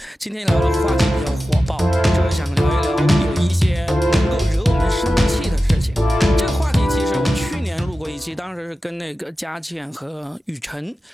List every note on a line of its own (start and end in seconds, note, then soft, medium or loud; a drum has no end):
0.48 0.78 D2 loud
0.48 1.17 E4 medium
0.48 1.17 F4 medium
0.48 1.17 A4 medium
0.48 1.17 C5 medium
0.48 kick loud
0.48 closed hi-hat loud
0.62 closed hi-hat soft
0.74 closed hi-hat medium
0.88 1.08 C2 medium
0.88 closed hi-hat medium
1.00 kick loud
1.00 snare loud
1.00 clap medium
1.00 closed hi-hat medium
1.27 1.56 C2 medium
1.27 closed hi-hat medium
1.40 closed hi-hat medium
1.52 kick loud
1.52 closed hi-hat medium
1.66 closed hi-hat soft
1.79 1.98 F2 medium
1.79 2.30 E4 medium
1.79 2.30 F4 medium
1.79 2.30 A4 medium
1.79 2.30 C5 loud
1.79 closed hi-hat medium
1.93 closed hi-hat medium
2.05 2.25 F2 medium
2.05 kick loud
2.05 snare loud
2.05 clap medium
2.05 closed hi-hat medium
2.31 2.51 D#2 medium
2.31 open hi-hat medium
2.46 closed hi-hat soft
2.56 2.77 D2 loud
2.56 3.26 E4 medium
2.56 3.26 F4 medium
2.56 3.26 A4 medium
2.56 3.26 D5 medium
2.56 kick loud
2.56 closed hi-hat loud
2.71 closed hi-hat soft
2.83 closed hi-hat medium
2.98 3.17 D3 loud
2.98 closed hi-hat medium
3.10 kick loud
3.10 snare loud
3.10 clap medium
3.10 closed hi-hat medium
3.36 3.66 F2 medium
3.36 closed hi-hat medium
3.50 closed hi-hat medium
3.61 kick loud
3.61 closed hi-hat loud
3.76 closed hi-hat soft
3.87 4.07 D2 loud
3.87 4.39 E4 medium
3.87 4.39 F4 medium
3.87 4.39 A4 medium
3.87 4.39 C5 loud
3.87 closed hi-hat medium
4.02 closed hi-hat medium
4.13 4.33 C2 medium
4.13 kick loud
4.13 snare loud
4.13 clap medium
4.13 closed hi-hat medium
4.39 4.59 G#1 medium
4.39 open hi-hat medium
4.54 closed hi-hat soft
4.66 4.96 G1 medium
4.66 5.35 E4 medium
4.66 5.35 F4 medium
4.66 5.35 A4 medium
4.66 5.35 B4 medium
4.66 kick loud
4.66 closed hi-hat loud
4.80 closed hi-hat soft
4.92 closed hi-hat medium
5.06 5.25 F1 loud
5.06 closed hi-hat medium
5.18 kick loud
5.18 snare loud
5.18 clap loud
5.18 closed hi-hat medium
5.44 5.74 F1 medium
5.44 closed hi-hat medium
5.58 closed hi-hat medium
5.69 kick loud
5.69 closed hi-hat loud
5.84 closed hi-hat soft
5.96 6.16 A1 medium
5.96 6.47 E4 medium
5.96 6.47 F4 medium
5.96 6.47 A4 medium
5.96 6.48 D5 medium
5.96 closed hi-hat medium
6.10 closed hi-hat medium
6.21 6.42 A1 medium
6.21 kick loud
6.21 snare loud
6.21 clap medium
6.21 closed hi-hat medium
6.48 6.68 C#2 medium
6.48 open hi-hat medium
6.62 closed hi-hat soft
6.74 6.94 C2 medium
6.74 7.43 D4 medium
6.74 7.43 E4 medium
6.74 7.43 G4 medium
6.74 7.43 B4 loud
6.74 kick loud
6.74 closed hi-hat loud
7.00 closed hi-hat medium
7.14 7.34 C3 medium
7.14 closed hi-hat medium
7.26 kick loud
7.26 snare loud
7.26 clap medium
7.26 closed hi-hat medium
7.52 7.72 E2 loud
7.52 closed hi-hat medium
7.66 closed hi-hat medium
7.78 7.89 D2 loud
7.78 kick loud
7.78 closed hi-hat medium
7.93 closed hi-hat soft
8.04 8.15 C2 loud
8.04 8.56 D4 medium
8.04 8.56 E4 medium
8.04 8.56 G4 medium
8.04 8.30 B4 medium
8.04 closed hi-hat medium
8.19 8.28 C2 medium
8.19 closed hi-hat medium
8.31 8.41 C3 medium
8.31 8.44 B4 medium
8.31 8.44 E5 medium
8.31 kick loud
8.31 closed hi-hat medium
8.31 high tom medium
8.45 8.54 C2 medium
8.45 8.57 E5 medium
8.45 8.56 A5 medium
8.45 closed hi-hat soft
8.45 mid tom medium
8.57 8.70 D5 medium
8.57 8.70 G5 medium
8.57 mid tom loud
8.57 open hi-hat medium
8.71 8.80 C#2 loud
8.71 8.96 B4 soft
8.71 8.96 E5 medium
8.71 closed hi-hat soft
8.71 floor tom medium